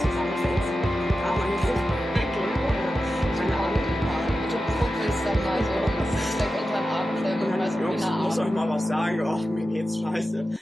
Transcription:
<<
  \new Staff \with { instrumentName = "Overdriven electric guitar" } { \time 4/4 \key a \minor \tempo 4 = 113 <f g c' f'>8 <f g c' f'>8 <f g c' f'>8 <f g c' f'>8 <f g c' f'>8 <f g c' f'>8 <f g c' f'>8 <a, e a c' e'>8 | <a, e a c' e'>8 <a, e a c' e'>8 <a, e a c' e'>8 <a, e a c' e'>8 <a, e a c' e'>8 <a, e a c' e'>8 <a, e a c' e'>8 <a, e a c' e'>8 | <a, e a c' e'>8 <a, e a c' e'>8 <a, e a c' e'>8 <a, e a c' e'>8 <a, e a c' e'>8 <a, e a c' e'>8 <a, e a c' e'>8 <a, e a c' e'>8 | <a, e a c' e'>1~ |
<a, e a c' e'>1 | }
  \new DrumStaff \with { instrumentName = "Drums" } \drummode { \time 4/4 <bd tomfh>8. tomfh16 bd8 <tomfh toml>8 <bd tomfh>8 tomfh8 bd16 tomfh16 tomfh8 | <bd tomfh>8. tomfh16 bd8 tomfh8 <bd tomfh>8 tomfh8 bd16 tomfh16 tomfh8 | <bd tomfh>8. tomfh16 bd8 tomfh8 <bd tomfh>8 tomfh8 bd16 tomfh16 tomfh8 | <bd cymr>4 r4 r4 r4 |
r4 r4 r4 r4 | }
>>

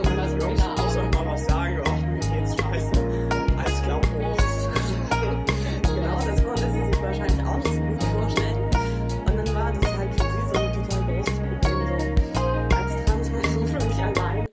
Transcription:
<<
  \new Staff \with { instrumentName = "Five-string banjo" } { \time 4/4 \key des \major \tempo 4 = 83 aes'4 aes'4. r4. | r8 bes'8 aes'4 des''4 bes'4 | aes'2 r2 | bes'4 r8 ees''8 des''8 ees''4. |
des''4 c''8 bes'2 r8 | }
  \new Staff \with { instrumentName = "Clean electric guitar" } { \time 4/4 \key des \major r16 bes16 ees'16 bes16 aes'16 ees'16 bes16 ees'16 des16 bes16 ees'16 bes16 aes'16 ees'16 bes16 ees'16 | bes,16 aes16 des'16 aes16 aes'16 des'16 aes16 des'16 bes,16 aes16 des'16 aes16 aes'16 des'16 aes16 des'16 | r16 bes16 ees'16 bes16 aes'16 ees'16 bes16 ees'16 des16 bes16 ees'16 bes16 aes'16 ees'16 bes16 ees'16 | bes,16 aes16 des'16 aes16 aes'16 des'16 aes16 des'16 bes,16 aes16 des'16 aes16 aes'16 des'16 aes16 des'16 |
r16 bes16 ees'16 bes16 aes'16 ees'16 bes16 ees'16 des16 bes16 ees'16 bes16 aes'16 ees'16 bes16 ees'16 | }
  \new Staff \with { instrumentName = "Synth keys" } { \time 4/4 \key des \major <ees f des' ees' bes'>1 | <aes des' f' bes'>1 | <f des' ees' bes'>2. <f des' ees' bes'>4 | <aes des' f' bes'>1 |
<f des' ees' bes'>1 | }
  \new Staff \with { instrumentName = "Fingered electric bass" } { \clef bass \time 4/4 \key des \major des,4 bes,,8 c,8 des,8 ees,8 aes,,8 aes,,8 | bes,,8. c,16 des,8 bes,,8 aes,,8 bes,,8 bes,,8 c,8 | des,4 bes,,8 c,8 des,8 ees,8 aes,,8 aes,,8 | bes,,8. c,16 des,8 bes,,8 aes,,8 bes,,8 bes,,8 c,8 |
des,4 bes,,8 c,8 des,8 ees,8 aes,,8 aes,,8 | }
  \new DrumStaff \with { instrumentName = "Drums" } \drummode { \time 4/4 <hh bd>8 hh16 bd16 hh8 <hh bd ss>8 <hh bd>8 <hh ss>8 hh8 <hh ss>8 | <hh bd>8 hh16 bd16 hh8 <hh bd ss>8 <hh bd>8 <hh ss>8 hh8 <hh ss>8 | <hh bd>8 hh16 bd16 hh8 <hh bd ss>8 <hh bd>8 <hh ss>8 hh8 <hh ss>8 | <hh bd>8 hh16 bd16 hh8 <hh bd ss>8 <hh bd>8 <hh ss>8 hh8 <hh ss>8 |
<hh bd>8 hh16 bd16 hh8 <hh bd ss>8 <hh bd>8 <hh ss>8 hh8 <hh ss>8 | }
>>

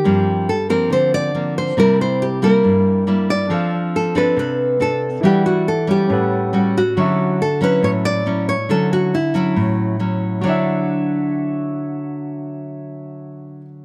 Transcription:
<<
  \new Staff \with { instrumentName = "Grand piano" } { \time 4/4 \key d \major \tempo 4 = 139 r1 | r1 | <c' d' a' f''>1 | <e' d'' fis''>2 <cis' a' b' fis''>2 |
<fis' e'' cis'''>1~ | <fis' e'' cis'''>1 | <fis' cis'' e''>1~ | <fis' cis'' e''>1 | }
  \new Staff \with { instrumentName = "Nylon-string guitar" } { \time 4/4 \key d \major g'4 a'8 bes'8 c''8 d''4 c''8 | bes'8 c''8 g'8 bes'2 d''8~ | d''8 r8 a'8 b'8 b'4 a'4 | g'8 fis'8 a'8 g'2 fis'8~ |
fis'4 a'8 b'8 cis''8 d''4 cis''8 | a'8 fis'8 e'8 e'2 r8 | d'1~ | d'1 | }
  \new Staff \with { instrumentName = "Nylon-string guitar" } { \time 4/4 \key d \major << { <f bes c'>4 r8 <f bes c'>4. <f bes c'>4 | <g bes e'>4. <g bes e'>4. <g bes e'>4 | <c' d' a'>4 r8 <c' d' a'>4. <c' d' a'>8 r8 | <g d' fis'>4 r8 <g cis'>4. <g cis' fis'>8 r8 |
<fis cis' e'>4 r8 <fis cis' e'>4. <fis cis' e'>8 r8 | <fis cis' e'>4 r8 <fis cis' e'>4. <fis cis' e'>4 | <d fis e'>1~ | <d fis e'>1 | } \\ { g,2 d2 | c2 g,2 | f2 c2 | e2 a,2 |
d2 a,2 | d2 a,2 | r1 | r1 | } >> }
>>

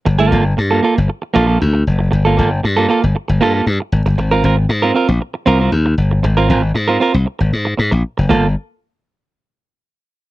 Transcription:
<<
  \new Staff \with { instrumentName = "Clean electric guitar" } { \time 4/4 \key g \phrygian \tempo 4 = 116 r16 <bes f' a'>16 <bes f' a'>16 r8 <bes f' a'>16 <bes f' a'>16 r8. <bes f' a'>16 <bes f' a'>16 r4 | r16 <bes f' a'>16 <bes f' a'>16 r8 <bes f' a'>16 <bes f' a'>16 r8. <bes f' a'>16 <bes f' a'>16 r4 | r16 <c' f' bes'>16 <c' f' bes'>16 r8 <c' f' bes'>16 <c' f' bes'>16 r8. <c' f' bes'>16 <c' f' bes'>16 r4 | r16 <c' f' bes'>16 <c' f' bes'>16 r8 <c' f' bes'>16 <c' f' bes'>16 r2 r16 |
<bes f' a'>16 r2. r8. | }
  \new Staff \with { instrumentName = "Slap bass" } { \clef bass \time 4/4 \key g \phrygian g,,8 g,,8 g,8 r16 g,,16 r8 bes,,8 d,8 fis,,8 | g,,8 g,,8 g,8 r16 g,,16 r16 g,,16 g,8 g,16 r16 aes,,16 g,,16 | aes,,8 aes,,8 aes,8 r16 bes,,16 r8 c,8 ees,8 g,,8 | aes,,8 aes,,8 aes,8 r16 c,16 r16 aes,,16 aes,8 aes,16 bes,,16 r16 fis,,16 |
g,,8 r2. r8 | }
>>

